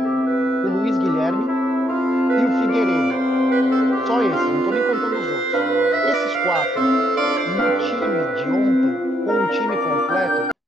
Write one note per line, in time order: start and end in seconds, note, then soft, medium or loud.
0.00 0.63 C3 medium
0.00 0.63 C4 medium
0.00 0.63 E5 medium
0.00 0.62 G5 medium
0.06 0.25 G4 medium
0.26 0.68 B4 medium
0.67 1.87 A2 medium
0.67 1.47 C4 medium
0.67 1.08 A4 medium
0.67 1.47 E5 medium
0.67 1.46 A5 medium
1.07 1.27 G4 medium
1.28 1.47 F4 medium
1.48 1.88 C4 medium
1.48 1.88 E4 medium
1.48 1.91 E5 medium
1.48 1.88 A5 medium
1.88 3.13 F2 medium
1.88 3.08 C4 medium
1.88 2.29 F4 medium
1.88 3.12 F5 medium
1.88 2.71 A5 medium
2.29 2.39 B4 loud
2.49 2.71 A4 medium
2.70 3.12 D5 loud
2.70 3.12 B5 medium
3.11 4.31 E2 medium
3.11 3.90 C4 medium
3.11 3.50 C5 medium
3.11 3.91 G5 medium
3.11 3.91 C6 medium
3.51 3.60 B4 loud
3.71 3.80 A4 loud
3.91 4.31 C4 medium
3.91 4.33 G4 loud
3.91 4.31 G5 medium
3.91 4.31 C6 medium
4.31 4.66 F2 medium
4.31 4.46 D4 medium
4.31 4.71 F4 loud
4.31 4.47 F5 medium
4.31 4.51 C6 medium
4.71 4.94 B4 loud
4.93 5.14 A4 loud
5.12 5.54 C5 loud
5.53 5.88 G2 medium
5.53 5.68 D4 medium
5.53 5.94 B4 loud
5.53 5.68 F5 medium
5.53 5.73 B5 medium
5.93 6.15 E5 loud
6.14 6.34 D5 loud
6.34 6.54 F5 loud
6.55 6.65 C5 loud
6.76 7.11 A2 loud
6.76 6.91 C4 medium
6.76 7.16 A4 loud
6.76 6.91 E5 medium
6.76 6.95 C6 medium
7.17 7.52 F2 medium
7.17 7.32 D4 medium
7.17 7.39 D5 loud
7.17 7.32 F5 medium
7.17 7.37 C6 medium
7.37 7.59 C5 loud
7.58 7.94 G2 medium
7.58 7.74 D4 medium
7.58 7.79 B4 loud
7.58 7.74 F5 medium
7.58 7.79 G5 medium
7.80 8.00 A4 medium
8.01 8.37 C3 medium
8.01 8.16 E4 medium
8.01 8.45 B4 medium
8.01 8.16 E5 medium
8.01 8.21 G5 medium
8.43 8.88 C4 medium
8.43 9.07 C5 medium
8.87 9.09 F4 medium
9.08 9.29 E4 medium
9.28 9.37 A#2 medium
9.28 9.38 D4 medium
9.28 9.37 A#4 medium
9.28 9.71 A#4 loud
9.28 9.66 A#5 loud
9.49 9.58 A#2 medium
9.49 9.58 D4 medium
9.49 9.58 A#4 medium
9.68 9.79 A#2 medium
9.68 9.79 D4 medium
9.68 9.78 A#4 medium
9.68 10.09 D5 medium
9.68 10.10 D6 loud
9.89 9.99 A#2 medium
9.89 10.00 D4 medium
9.89 9.99 A#4 medium
10.09 10.19 A#2 medium
10.09 10.19 D4 medium
10.09 10.18 A#4 medium
10.09 10.49 G5 loud
10.09 10.51 G6 loud
10.29 10.39 A#2 medium
10.29 10.39 D4 medium
10.29 10.38 A#4 medium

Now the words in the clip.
o Luiz Guilherme e o Figueiredo. Só esses, não estou nem contando os outros. Esses quatro no time de ontem, com o time completo,